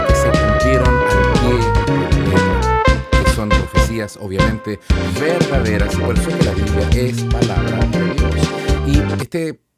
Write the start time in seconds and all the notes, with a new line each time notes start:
Already playing: D#3 G#3 C#4 F#4 B4
0.05 C#5, hi-hat pedal, ride
0.09 C#2, kick
0.31 D#5, snare, ride
0.36 C#2
0.49 kick
0.60 C#2, hi-hat pedal, ride
0.74 ride
0.82 C#2 B4, kick, ride
1.00 D#3 G#3 C#4 F#4 B4
1.10 B1 D#3 G#3 C#4 F#4 C#5, hi-hat pedal, ride
1.24 ride
1.34 G#1 G#4, snare, ride
1.47 B4
1.58 A#4, snare, hi-hat pedal, ride
1.75 D#3 G#3 C#4 F#4 B4, kick, snare, ride
1.87 C#3 D#3 G#3 C#4 F#4 A#4, ride
2.12 C#3, kick, hi-hat pedal, ride
2.26 F#2, ride
2.35 B4, snare, ride
2.52 B1 A#4
2.61 A4, hi-hat pedal, ride
2.85 C2 A#3 C4 E4 C5, kick, snare
3.12 C2 A#3 C4 E4 C5, kick, snare
3.25 C2 A#3 C4 E4 C5, kick, snare
3.51 C2 A#3 C4 E4 C5, kick, snare
3.75 C2 A#3 C4 E4 C5, kick, snare
4.39 C2 A#3 C4 E4 C5, kick, snare
4.90 F2 D3 G3 C4 F4 A#4, kick, crash
5.16 D3 G3 C4 F4 G4, hi-hat pedal, ride
5.29 ride
5.41 snare, hi-hat pedal, ride
5.54 F2, kick
5.65 D#4, hi-hat pedal, ride
5.80 D3 G3 C4 F4 A#4, kick, ride
5.91 F2, hi-hat pedal, ride
6.16 D3 F3 G3 C4 F4 A#4, kick, hi-hat pedal, ride
6.30 snare, ride
6.41 F2 G4, snare, hi-hat pedal, ride
6.55 D#2, snare
6.67 D#2, hi-hat pedal, ride
6.81 snare, ride
6.92 A#2, kick, hi-hat pedal, ride
7.06 snare
7.17 G4, hi-hat pedal, ride
7.31 kick, ride
7.42 snare, hi-hat pedal, ride
7.56 A#2 D3 G3 C4 F4 A#4, kick
7.67 D#4, hi-hat pedal, ride
7.82 kick, ride
7.93 D3 F3 G3 C4 F4 C5, hi-hat pedal, ride
8.08 muted fretless electric bass stroke
8.18 D#2 D3 G3 C4 F4 G4, kick, hi-hat pedal, ride
8.31 D3 G3 C4 F4 A#4, ride
8.43 G4, snare, hi-hat pedal, ride
8.57 snare
8.68 D2, kick, hi-hat pedal, ride
8.93 G2 D3 G3 C4 F4 A4, kick, hi-hat pedal, ride
9.08 snare
9.19 hi-hat pedal, ride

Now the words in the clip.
que se cumplieron al pie de la letra que son profecías obviamente verdaderas y por eso que la Biblia es palabra de Dios. Y este